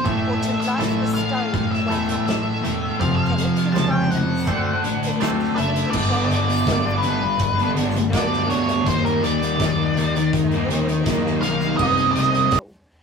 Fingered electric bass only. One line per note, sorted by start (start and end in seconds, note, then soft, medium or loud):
0.06 0.56 A1 medium
0.80 1.30 A1 medium
1.54 1.79 A1 loud
1.90 2.15 E1 medium
2.28 2.53 A1 medium
2.65 2.90 E1 medium
3.01 3.50 F1 medium
3.75 4.25 C#2 medium
4.48 4.73 D2 loud
4.85 5.10 A1 medium
5.22 5.47 D2 loud
5.58 5.83 F#1 medium
5.93 6.27 G1 medium
6.31 6.64 G1 loud
6.67 7.37 G1 loud
7.39 7.73 G1 loud
7.76 8.10 G1 medium
8.13 8.83 D2 loud
8.87 9.21 D#2 medium
9.23 9.57 D#2 medium
9.60 9.94 D#2 medium
9.96 10.30 D#2 loud
10.33 10.67 D#2 loud
10.72 11.04 D#2 medium
11.06 11.40 D#2 medium
11.45 11.78 B1 medium
11.79 12.13 C2 medium
12.18 12.51 C2 medium
12.52 12.59 C2 medium